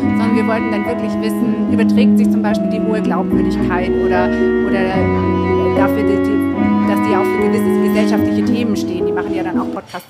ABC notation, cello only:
X:1
M:4/4
L:1/8
Q:1/4=74
K:Elyd
V:1 name="Cello"
B,2 G,3 z F,2 | G, A,3 B,2 C2 | B,2 G,3 z3 |]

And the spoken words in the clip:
sondern wir wollten dann wirklich wissen, überträgt sich zum Beispiel die hohe Glaubwürdigkeit oder, oder dafür, die, die, dass die ja auch für gewisse gesellschaftliche Themen stehen, die machen ja dann auch Podcasts